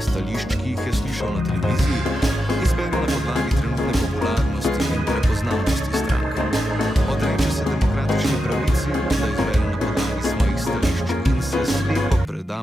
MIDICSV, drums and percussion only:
0, 0, Header, 1, 2, 480
1, 0, Start_track
1, 0, Key_signature, -5, "major"
1, 0, Tempo, 430416
1, 77, Time_signature, 4, 2, 24, 8
1, 13662, End_track
2, 0, Start_track
2, 0, Title_t, "Drums"
2, 83, Note_on_c, 9, 36, 94
2, 89, Note_on_c, 9, 42, 92
2, 195, Note_off_c, 9, 36, 0
2, 200, Note_off_c, 9, 42, 0
2, 384, Note_on_c, 9, 42, 64
2, 495, Note_off_c, 9, 42, 0
2, 557, Note_on_c, 9, 42, 74
2, 563, Note_on_c, 9, 36, 73
2, 566, Note_on_c, 9, 37, 92
2, 669, Note_off_c, 9, 42, 0
2, 675, Note_off_c, 9, 36, 0
2, 678, Note_off_c, 9, 37, 0
2, 857, Note_on_c, 9, 42, 51
2, 968, Note_off_c, 9, 42, 0
2, 1034, Note_on_c, 9, 38, 47
2, 1038, Note_on_c, 9, 36, 88
2, 1145, Note_off_c, 9, 38, 0
2, 1150, Note_off_c, 9, 36, 0
2, 1186, Note_on_c, 9, 38, 42
2, 1298, Note_off_c, 9, 38, 0
2, 1426, Note_on_c, 9, 48, 53
2, 1538, Note_off_c, 9, 48, 0
2, 1661, Note_on_c, 9, 45, 71
2, 1773, Note_off_c, 9, 45, 0
2, 1814, Note_on_c, 9, 43, 84
2, 1903, Note_off_c, 9, 43, 0
2, 1903, Note_on_c, 9, 43, 78
2, 1991, Note_on_c, 9, 49, 108
2, 1998, Note_on_c, 9, 36, 118
2, 2014, Note_off_c, 9, 43, 0
2, 2102, Note_off_c, 9, 49, 0
2, 2109, Note_off_c, 9, 36, 0
2, 2296, Note_on_c, 9, 51, 57
2, 2407, Note_off_c, 9, 51, 0
2, 2474, Note_on_c, 9, 51, 76
2, 2483, Note_on_c, 9, 36, 95
2, 2483, Note_on_c, 9, 38, 117
2, 2586, Note_off_c, 9, 51, 0
2, 2594, Note_off_c, 9, 36, 0
2, 2595, Note_off_c, 9, 38, 0
2, 2783, Note_on_c, 9, 51, 61
2, 2787, Note_on_c, 9, 38, 32
2, 2894, Note_off_c, 9, 51, 0
2, 2898, Note_off_c, 9, 38, 0
2, 2953, Note_on_c, 9, 51, 69
2, 2961, Note_on_c, 9, 36, 113
2, 3065, Note_off_c, 9, 51, 0
2, 3072, Note_off_c, 9, 36, 0
2, 3263, Note_on_c, 9, 51, 67
2, 3375, Note_off_c, 9, 51, 0
2, 3435, Note_on_c, 9, 38, 102
2, 3437, Note_on_c, 9, 51, 80
2, 3546, Note_off_c, 9, 38, 0
2, 3548, Note_off_c, 9, 51, 0
2, 3744, Note_on_c, 9, 51, 74
2, 3747, Note_on_c, 9, 38, 33
2, 3855, Note_off_c, 9, 51, 0
2, 3858, Note_off_c, 9, 38, 0
2, 3913, Note_on_c, 9, 51, 89
2, 3918, Note_on_c, 9, 36, 112
2, 4025, Note_off_c, 9, 51, 0
2, 4029, Note_off_c, 9, 36, 0
2, 4206, Note_on_c, 9, 51, 59
2, 4318, Note_off_c, 9, 51, 0
2, 4385, Note_on_c, 9, 51, 80
2, 4394, Note_on_c, 9, 38, 127
2, 4401, Note_on_c, 9, 36, 87
2, 4497, Note_off_c, 9, 51, 0
2, 4506, Note_off_c, 9, 38, 0
2, 4513, Note_off_c, 9, 36, 0
2, 4701, Note_on_c, 9, 51, 54
2, 4812, Note_off_c, 9, 51, 0
2, 4869, Note_on_c, 9, 51, 78
2, 4879, Note_on_c, 9, 36, 104
2, 4980, Note_off_c, 9, 51, 0
2, 4991, Note_off_c, 9, 36, 0
2, 5173, Note_on_c, 9, 51, 67
2, 5284, Note_off_c, 9, 51, 0
2, 5352, Note_on_c, 9, 38, 105
2, 5354, Note_on_c, 9, 51, 75
2, 5463, Note_off_c, 9, 38, 0
2, 5465, Note_off_c, 9, 51, 0
2, 5651, Note_on_c, 9, 51, 75
2, 5654, Note_on_c, 9, 38, 34
2, 5762, Note_off_c, 9, 51, 0
2, 5765, Note_off_c, 9, 38, 0
2, 5832, Note_on_c, 9, 51, 94
2, 5841, Note_on_c, 9, 36, 125
2, 5943, Note_off_c, 9, 51, 0
2, 5952, Note_off_c, 9, 36, 0
2, 6141, Note_on_c, 9, 51, 62
2, 6252, Note_off_c, 9, 51, 0
2, 6316, Note_on_c, 9, 51, 76
2, 6324, Note_on_c, 9, 36, 96
2, 6325, Note_on_c, 9, 38, 125
2, 6427, Note_off_c, 9, 51, 0
2, 6436, Note_off_c, 9, 36, 0
2, 6437, Note_off_c, 9, 38, 0
2, 6622, Note_on_c, 9, 51, 48
2, 6626, Note_on_c, 9, 38, 29
2, 6733, Note_off_c, 9, 51, 0
2, 6737, Note_off_c, 9, 38, 0
2, 6791, Note_on_c, 9, 51, 73
2, 6799, Note_on_c, 9, 36, 105
2, 6902, Note_off_c, 9, 51, 0
2, 6911, Note_off_c, 9, 36, 0
2, 7097, Note_on_c, 9, 51, 56
2, 7209, Note_off_c, 9, 51, 0
2, 7281, Note_on_c, 9, 38, 112
2, 7283, Note_on_c, 9, 51, 81
2, 7393, Note_off_c, 9, 38, 0
2, 7395, Note_off_c, 9, 51, 0
2, 7591, Note_on_c, 9, 51, 74
2, 7594, Note_on_c, 9, 38, 35
2, 7702, Note_off_c, 9, 51, 0
2, 7705, Note_off_c, 9, 38, 0
2, 7761, Note_on_c, 9, 36, 122
2, 7762, Note_on_c, 9, 51, 102
2, 7872, Note_off_c, 9, 36, 0
2, 7873, Note_off_c, 9, 51, 0
2, 8064, Note_on_c, 9, 51, 68
2, 8175, Note_off_c, 9, 51, 0
2, 8234, Note_on_c, 9, 51, 80
2, 8242, Note_on_c, 9, 36, 90
2, 8244, Note_on_c, 9, 38, 117
2, 8346, Note_off_c, 9, 51, 0
2, 8354, Note_off_c, 9, 36, 0
2, 8355, Note_off_c, 9, 38, 0
2, 8546, Note_on_c, 9, 51, 60
2, 8658, Note_off_c, 9, 51, 0
2, 8708, Note_on_c, 9, 51, 67
2, 8718, Note_on_c, 9, 36, 113
2, 8820, Note_off_c, 9, 51, 0
2, 8829, Note_off_c, 9, 36, 0
2, 9018, Note_on_c, 9, 51, 55
2, 9130, Note_off_c, 9, 51, 0
2, 9194, Note_on_c, 9, 38, 115
2, 9197, Note_on_c, 9, 51, 68
2, 9306, Note_off_c, 9, 38, 0
2, 9308, Note_off_c, 9, 51, 0
2, 9497, Note_on_c, 9, 51, 71
2, 9609, Note_off_c, 9, 51, 0
2, 9673, Note_on_c, 9, 51, 103
2, 9678, Note_on_c, 9, 36, 127
2, 9785, Note_off_c, 9, 51, 0
2, 9789, Note_off_c, 9, 36, 0
2, 9970, Note_on_c, 9, 51, 62
2, 10082, Note_off_c, 9, 51, 0
2, 10147, Note_on_c, 9, 51, 68
2, 10156, Note_on_c, 9, 38, 116
2, 10159, Note_on_c, 9, 36, 84
2, 10259, Note_off_c, 9, 51, 0
2, 10268, Note_off_c, 9, 38, 0
2, 10270, Note_off_c, 9, 36, 0
2, 10460, Note_on_c, 9, 51, 53
2, 10464, Note_on_c, 9, 38, 28
2, 10571, Note_off_c, 9, 51, 0
2, 10576, Note_off_c, 9, 38, 0
2, 10633, Note_on_c, 9, 51, 74
2, 10640, Note_on_c, 9, 36, 118
2, 10745, Note_off_c, 9, 51, 0
2, 10752, Note_off_c, 9, 36, 0
2, 10941, Note_on_c, 9, 51, 61
2, 11052, Note_off_c, 9, 51, 0
2, 11119, Note_on_c, 9, 38, 103
2, 11121, Note_on_c, 9, 51, 80
2, 11230, Note_off_c, 9, 38, 0
2, 11232, Note_off_c, 9, 51, 0
2, 11430, Note_on_c, 9, 51, 80
2, 11541, Note_off_c, 9, 51, 0
2, 11595, Note_on_c, 9, 51, 93
2, 11599, Note_on_c, 9, 36, 127
2, 11706, Note_off_c, 9, 51, 0
2, 11710, Note_off_c, 9, 36, 0
2, 11899, Note_on_c, 9, 51, 68
2, 12011, Note_off_c, 9, 51, 0
2, 12071, Note_on_c, 9, 51, 74
2, 12079, Note_on_c, 9, 36, 93
2, 12080, Note_on_c, 9, 38, 127
2, 12182, Note_off_c, 9, 51, 0
2, 12190, Note_off_c, 9, 36, 0
2, 12192, Note_off_c, 9, 38, 0
2, 12381, Note_on_c, 9, 51, 56
2, 12493, Note_off_c, 9, 51, 0
2, 12547, Note_on_c, 9, 51, 70
2, 12555, Note_on_c, 9, 36, 125
2, 12659, Note_off_c, 9, 51, 0
2, 12666, Note_off_c, 9, 36, 0
2, 12847, Note_on_c, 9, 51, 66
2, 12959, Note_off_c, 9, 51, 0
2, 13026, Note_on_c, 9, 38, 109
2, 13028, Note_on_c, 9, 51, 84
2, 13137, Note_off_c, 9, 38, 0
2, 13139, Note_off_c, 9, 51, 0
2, 13329, Note_on_c, 9, 51, 72
2, 13332, Note_on_c, 9, 38, 32
2, 13441, Note_off_c, 9, 51, 0
2, 13444, Note_off_c, 9, 38, 0
2, 13512, Note_on_c, 9, 36, 127
2, 13512, Note_on_c, 9, 51, 90
2, 13623, Note_off_c, 9, 51, 0
2, 13624, Note_off_c, 9, 36, 0
2, 13662, End_track
0, 0, End_of_file